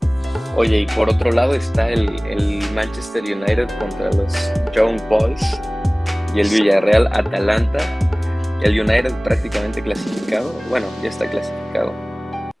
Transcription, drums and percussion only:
0.02 kick, closed hi-hat
0.24 closed hi-hat
0.35 cross-stick
0.46 closed hi-hat
0.67 kick, closed hi-hat
0.89 clap, closed hi-hat
1.10 kick, closed hi-hat
1.22 cross-stick
1.32 closed hi-hat
1.53 closed hi-hat
1.75 kick, closed hi-hat
1.96 kick, closed hi-hat
2.08 cross-stick
2.18 closed hi-hat
2.39 kick, open hi-hat
2.61 clap, closed hi-hat
2.83 closed hi-hat
3.04 closed hi-hat
3.26 closed hi-hat
3.47 kick, closed hi-hat
3.69 closed hi-hat
3.80 cross-stick
3.91 closed hi-hat
4.12 kick, closed hi-hat
4.34 clap, closed hi-hat
4.55 kick, closed hi-hat
4.67 cross-stick
4.77 closed hi-hat
4.98 closed hi-hat
5.20 kick, closed hi-hat
5.42 kick, closed hi-hat
5.53 cross-stick
5.63 closed hi-hat
5.85 kick, closed hi-hat
6.06 clap, closed hi-hat
6.28 closed hi-hat
6.50 closed hi-hat
6.61 cross-stick
6.71 closed hi-hat
6.93 kick, closed hi-hat
7.14 closed hi-hat
7.26 cross-stick
7.36 closed hi-hat
7.57 kick, closed hi-hat
7.79 clap, closed hi-hat
8.01 kick, closed hi-hat
8.13 cross-stick
8.23 closed hi-hat
8.44 closed hi-hat
8.66 kick, closed hi-hat
8.87 kick, closed hi-hat
8.99 cross-stick
9.09 closed hi-hat
9.30 kick, open hi-hat
9.52 clap, closed hi-hat
9.74 closed hi-hat
9.95 snare, closed hi-hat
10.01 snare
10.07 snare
10.12 snare
10.17 snare, closed hi-hat
10.23 snare
10.28 snare
10.34 snare

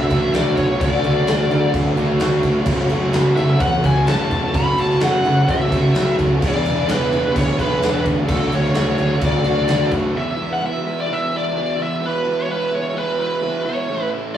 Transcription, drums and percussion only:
0.10 kick, crash
0.34 snare, crash
0.57 kick, crash
0.81 kick, crash
1.04 crash
1.27 snare, crash
1.40 snare
1.51 crash
1.74 kick, crash
1.97 crash
2.20 snare, crash
2.43 kick, crash
2.66 kick, crash
2.89 crash
3.13 snare, crash
3.37 crash
3.60 kick, crash
3.84 kick, crash
4.07 snare, crash
4.31 kick, crash
4.54 kick, crash
4.78 crash
4.90 snare
5.00 snare, crash
5.25 crash
5.49 kick, crash
5.72 kick, crash
5.95 snare, crash
6.19 kick, crash
6.42 kick, crash
6.65 crash
6.89 snare, crash
7.02 snare
7.12 crash
7.36 kick, crash
7.59 kick, crash
7.82 snare, crash
8.06 kick, crash
8.28 kick, crash
8.52 crash
8.64 snare
8.74 snare, crash
8.98 crash
9.21 kick, crash
9.44 crash
9.68 snare, crash
9.91 kick, crash

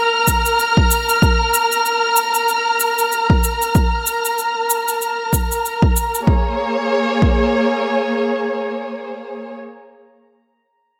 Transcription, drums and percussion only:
0.28 kick, cabasa
0.46 cabasa
0.59 cabasa
0.77 kick
0.91 cabasa
1.09 cabasa
1.22 kick, cabasa
1.54 cabasa
1.72 cabasa
1.85 cabasa
2.17 cabasa
2.35 cabasa
2.48 cabasa
2.80 cabasa
2.99 cabasa
3.12 cabasa
3.30 kick
3.44 cabasa
3.62 cabasa
3.75 kick, cabasa
4.07 cabasa
4.25 cabasa
4.39 cabasa
4.70 cabasa
4.88 cabasa
5.02 cabasa
5.33 kick, cabasa
5.52 cabasa
5.65 cabasa
5.82 kick
5.96 cabasa
6.15 cabasa
6.27 kick
7.22 kick

